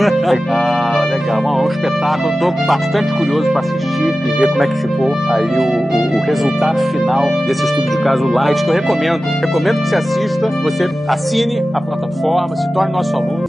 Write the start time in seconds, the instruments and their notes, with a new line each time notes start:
Already playing: tine electric piano D3 F3 A3 C4
0.08 violin section C5
0.28 tine electric piano F3, violin section C5
0.49 tine electric piano C4, violin section D5
0.91 tine electric piano D3, violin section D5
1.12 tine electric piano F3
1.22 violin section C5
1.33 tine electric piano A3
1.54 tine electric piano F3, violin section C5
1.74 violin section D5
1.95 tine electric piano F3
2.16 tine electric piano C4, violin section E5
2.57 tine electric piano D3, violin section F5
2.79 tine electric piano F3, violin section E5
2.99 tine electric piano A3, violin section D5
3.20 tine electric piano F3
3.42 violin section C5
3.62 tine electric piano F3, violin section C5
3.83 tine electric piano C4, violin section D5
4.24 tine electric piano D3, violin section D5
4.46 tine electric piano F3
4.56 violin section C5
4.67 tine electric piano A3
4.87 tine electric piano F3, violin section C5
5.08 violin section D5
5.29 tine electric piano F3
5.49 tine electric piano C4, violin section E5
5.91 tine electric piano D3, violin section F5
6.12 tine electric piano F3, violin section E5
6.33 tine electric piano A3, violin section D5
6.54 tine electric piano F3
6.75 violin section C5
6.95 tine electric piano F3, violin section C5
7.15 tine electric piano C4, violin section D5
7.58 tine electric piano D3, violin section D5
7.79 tine electric piano F3
7.89 violin section C5
8.00 tine electric piano A3
8.20 tine electric piano F3, violin section C5
8.41 violin section D5
8.62 tine electric piano F3
8.83 tine electric piano C4, violin section E5
9.25 tine electric piano D3, violin section F5
9.45 tine electric piano F3, violin section E5
9.66 tine electric piano A3, violin section D5
9.87 tine electric piano F3
10.08 violin section C5
10.29 tine electric piano F3, violin section C5
10.49 tine electric piano C4, violin section D5
10.91 tine electric piano D3, violin section D5
11.12 tine electric piano F3
11.23 violin section C5
11.33 tine electric piano A3
11.53 tine electric piano F3, violin section C5
11.75 violin section D5
11.96 tine electric piano F3
12.16 tine electric piano C4, violin section E5
12.58 tine electric piano D3, violin section F5
12.78 tine electric piano F3, violin section E5
13.00 tine electric piano A3, violin section D5
13.20 tine electric piano F3
13.41 violin section C5